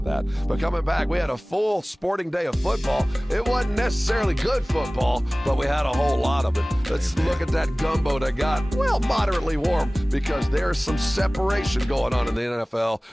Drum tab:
CC |----------------|x---------------|----------------|----------------|
HH |----------------|--x---x---x---x-|--x---x---x---x-|--x---x---x---x-|
SH |----------------|xxxxxxxxxxxxxxxx|xxxxxxxxxxxxxxxx|xxxxxxxxxxxxxxxx|
CP |----------------|------------x---|------------x---|------------x---|
SD |----------------|----r-r-----r---|----r-------r--r|----r-r-----r---|
BD |----------------|o--o-------o--o-|o--o-------o--o-|o--o-------o--o-|

CC |----------------|
HH |--x---x---x---x-|
SH |xxxxxxxxxxxxxxxx|
CP |------------x---|
SD |----r----r--r--r|
BD |o--o----o--o--o-|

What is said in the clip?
that. But coming back, we had a full sporting day of football. It wasn't necessarily good football, but we had a whole lot of it. Let's Amen. look at that gumbo that got, well, moderately warm because there's some separation going on in the NFL.